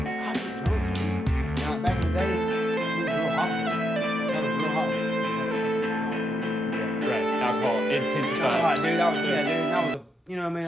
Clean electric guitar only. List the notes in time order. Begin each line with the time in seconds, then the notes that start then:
Already playing: A3 C4
0.06 F#4
0.36 C4
0.67 A3
0.97 A3
1.28 A3
1.58 A3
1.89 C4
2.18 E3 A3 C4
2.50 E3 A3 C4
2.80 E3 A3 C4
3.10 E3 A3 C4
3.40 E3 A3 C4
3.71 E3 A3 C4
4.01 E3 A3 C4
4.32 E3 A3 C4
4.62 E3 A3 C4
4.92 E3 A3 C4
5.23 E3 A3 C4
5.53 E3 A3 C4
5.82 E3 A3 C4
6.12 E3 A3 C4
6.42 E3 A3 C4
6.72 E3 A3 C4
7.01 A3 D4 G4
7.31 A3 D4 G4
7.62 A3 D4 G4
7.92 A3 D4 G4
8.22 A3 D4 G4
8.53 A3 D4 G4
8.83 A3 D4 G4
9.14 A3 D4 G4
9.44 B3 D4 G4
9.75 B3 D4 G4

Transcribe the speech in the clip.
I'd get drunk, dude. And like back in the day, I, I was real hot headed. Like I was real hot headed, dude. had a fucking mouth, dude. Yeah, right. Alcohol intensified. God, dude, I was yeah, dude. And I was a, you know what I mean.